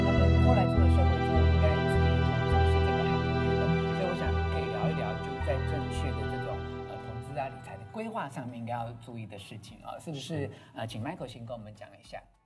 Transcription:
0.00 0.52 E1 soft
0.00 0.52 E2 soft
0.00 0.52 G3 soft
0.00 0.52 B3 soft
0.00 0.73 B3 soft
0.00 0.73 E4 soft
0.00 0.53 E5 soft
0.00 0.73 E5 soft
0.00 0.14 B5 soft
0.17 0.53 E2 soft
0.76 5.35 E1 soft
0.76 1.12 E2 medium
0.76 5.35 E2 soft
0.76 5.35 G4 soft
0.76 5.35 B4 soft
0.76 5.35 E5 soft
0.76 9.35 G5 soft
0.76 8.18 B5 soft
0.76 7.05 D6 soft
1.35 1.70 E2 soft
1.95 2.29 E2 soft
2.52 2.86 E2 medium
2.52 6.44 G5 soft
3.10 3.44 E3 soft
3.68 4.02 E3 soft
4.26 4.60 E2 medium
4.83 5.17 E3 medium
5.38 9.73 E1 soft
5.38 9.74 E2 soft
5.38 5.73 E2 medium
5.38 9.93 G4 soft
5.38 9.74 G4 soft
5.38 9.94 B4 soft
5.38 9.94 E5 soft
5.38 9.31 A#5 soft
5.96 6.30 E2 soft
6.53 6.86 E2 soft
7.09 7.43 E2 medium
7.66 8.00 E3 soft
8.23 8.57 E3 soft
8.81 9.16 E2 medium
9.40 9.75 E3 soft

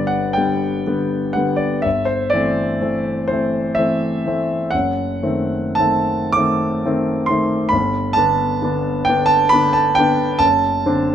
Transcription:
0.00 1.85 G1 soft
0.00 0.37 D3 soft
0.00 0.37 G3 soft
0.00 0.38 B3 soft
0.00 1.87 B4 medium
0.00 1.56 D5 medium
0.07 0.35 F#5 medium
0.33 0.83 D3 soft
0.33 0.83 G3 soft
0.33 1.35 G5 medium
0.38 0.83 B3 soft
0.87 1.33 D3 soft
0.87 1.33 G3 soft
0.87 1.33 B3 soft
1.33 1.81 D3 soft
1.33 1.81 G3 soft
1.33 1.82 B3 soft
1.33 1.59 F#5 medium
1.56 1.83 D5 medium
1.82 2.32 G1 soft
1.82 2.08 E5 medium
2.05 2.31 C5 medium
2.30 2.77 E3 soft
2.30 2.77 A3 soft
2.30 3.28 D5 medium
2.34 2.78 C4 soft
2.81 3.26 E3 soft
2.81 3.26 A3 soft
2.81 3.26 C4 soft
3.28 3.75 E3 soft
3.28 3.75 A3 soft
3.28 3.75 C4 soft
3.28 3.77 C5 medium
3.75 4.22 E3 soft
3.75 4.22 A3 soft
3.75 4.71 E5 medium
3.79 4.22 C4 soft
4.26 4.69 E3 soft
4.26 4.69 A3 soft
4.26 4.70 C4 soft
4.71 5.23 F#1 soft
4.71 5.79 F#5 medium
5.23 5.76 D#3 soft
5.23 5.76 A3 soft
5.23 5.77 C4 soft
5.75 6.32 D#3 soft
5.75 6.34 A5 medium
5.79 6.32 A3 soft
5.79 6.32 C4 soft
6.32 6.82 A3 soft
6.32 7.28 D6 loud
6.37 6.82 D#3 soft
6.37 6.82 C4 soft
6.85 7.26 D#3 soft
6.85 7.26 A3 soft
6.85 7.26 C4 medium
7.26 7.69 D#3 soft
7.26 7.72 C6 medium
7.30 7.70 A3 soft
7.30 7.70 C4 soft
7.69 8.17 G1 medium
7.69 8.16 B5 medium
8.13 8.59 D3 soft
8.13 8.59 B3 soft
8.13 9.07 A5 medium
8.18 8.60 D4 soft
8.62 9.04 D3 soft
8.62 9.05 B3 soft
8.62 9.05 D4 soft
9.05 9.50 D3 soft
9.05 9.29 G5 medium
9.09 9.50 B3 medium
9.09 9.50 D4 medium
9.26 9.51 A5 loud
9.49 9.94 D3 medium
9.49 9.94 B3 medium
9.49 9.74 B5 loud
9.54 9.94 D4 medium
9.73 9.97 A5 medium
9.95 10.38 D3 soft
9.95 10.41 G5 medium
9.99 10.39 B3 medium
9.99 10.39 D4 medium
10.39 10.83 F#1 medium
10.39 11.15 A5 loud
10.86 11.15 D3 soft
10.86 11.15 C4 medium
10.86 11.15 D4 medium

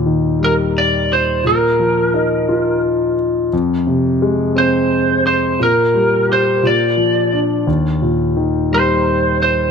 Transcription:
0.00 1.41 D#2 soft
0.00 1.06 A#2 soft
0.06 1.41 D#3 soft
0.40 1.41 G3 soft
0.44 0.53 A#4 medium
0.78 1.13 D5 medium
1.13 1.47 C5 medium
1.44 3.48 A#2 soft
1.44 2.80 A#4 medium
1.80 3.14 F3 soft
2.14 3.49 D#4 soft
2.49 3.49 F4 soft
3.53 5.56 F2 soft
3.87 5.21 C3 soft
4.22 5.56 G#3 soft
4.56 5.57 C4 soft
4.56 5.22 C5 medium
5.27 5.62 C5 medium
5.60 6.61 A#2 soft
5.60 6.32 A#4 medium
5.94 6.61 G3 soft
6.29 6.63 G4 soft
6.29 6.67 C5 medium
6.63 7.64 A#2 soft
6.63 7.39 D5 medium
6.97 7.65 F3 soft
7.33 7.66 D4 soft
7.67 9.71 D#2 soft
8.02 9.37 A#2 soft
8.37 9.71 D#3 soft
8.72 9.71 G3 soft
8.72 9.41 C5 medium
9.43 9.71 C5 medium

